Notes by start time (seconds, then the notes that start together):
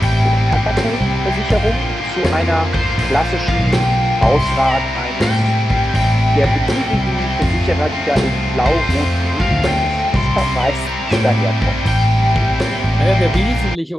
0.02 A1 C3 G3 C4 E4 G5, open hi-hat
0.52 C3 G3 C4 E4, kick
0.76 C3 G3 C4 E4, snare, open hi-hat
1.01 C2
1.26 C3 G3 C4 E4
1.50 A#1 A#2 D3 F3 A#3 F4, kick, open hi-hat
2.00 A#2 D3 F3 A#3 F4
2.24 F2 A#2 D3 F3 A#3 F4, snare, open hi-hat
2.73 A#2 D3 F3 A#3 F4 C5, kick
2.98 A#1 A#2 D3 F3 A#3 F4, open hi-hat
3.48 A#2 D3 F3 A#3 F4 F5, kick
3.59 B1
3.72 A#2 D3 F3 A#3 F4 G5, snare, open hi-hat
4.22 C2 C3 G3 C4 E4 C6, kick
4.45 C3 G3 C4 E4, open hi-hat
4.71 A#5
4.95 C3 G3 C4 E4
5.20 A2 C3 G3 C4 E4 G5, snare, open hi-hat
5.70 C3 G3 C4 E4, kick
5.94 A1 C3 G3 C4 E4 G5, open hi-hat
6.44 C3 G3 C4 E4, kick
6.67 C3 G3 C4 E4, snare, open hi-hat
6.93 C2
7.18 C3 G3 C4 E4
7.41 F2 F3 A3 C4 F4, kick, open hi-hat
7.91 F3 A3 C4 F4
8.16 C2 F3 A3 C4 F4, snare, open hi-hat
8.65 F3 A3 C4 F4 C5, kick
8.89 F2 F3 A3 C4 F4, open hi-hat
9.39 F3 A3 C4 F4 F5, kick
9.51 D2
9.63 F3 A3 C4 F4, snare, open hi-hat
9.67 G5
10.13 C2 C3 G3 C4 E4 C6, kick
10.36 C3 G3 C4 E4, open hi-hat
10.65 A#5
10.86 C3 G3 C4 E4
11.10 A2 C3 G3 C4 E4 G5, snare, open hi-hat
11.60 C3 G3 C4 E4, kick
11.84 A1 C3 G3 C4 E4 G5, open hi-hat
12.35 C3 G3 C4 E4, kick
12.60 C3 G3 C4 E4, snare, open hi-hat
12.84 A1
13.08 C3 G3 C4 E4
13.33 A#1 A#2 D3 F3 A#3 F4, kick, open hi-hat